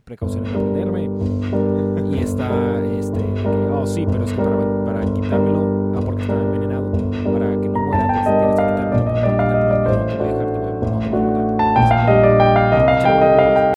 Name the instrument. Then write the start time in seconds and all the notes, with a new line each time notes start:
grand piano
0.22 G1
0.55 G3 D4 A#4
1.21 G1
1.52 G3 D4 A#4
2.17 G1
2.50 G3 D4 A#4
3.13 G1
3.45 G3 D4 A#4
4.07 G1
4.38 G3 D4 A#4
5.02 G1
5.32 G3 D4 A#4
5.96 G1
6.29 G3 D4 A#4
6.93 G1
7.25 G3 D4 A#4
7.75 A#5
7.93 G1 A5
8.09 G5
8.26 G3 D4 A#4 D#5
8.43 D5
8.58 F5
8.75 D#5
8.92 A#1 D5
9.06 D#5
9.23 G3 D4 G4 D5
9.39 F5
9.54 D#5
9.71 D5
9.86 A1 C5
10.19 A3 D4 F#4
10.82 A1
11.13 A3 D4 F#4
11.59 A5
11.76 A#1 G5
11.91 F5
12.07 G3 D4 G4 D#5
12.23 D5
12.40 G5
12.56 F5
12.72 C2 D#5
12.88 F5
13.05 G3 D#4 A4 G5
13.21 D#5
13.38 F5
13.56 G5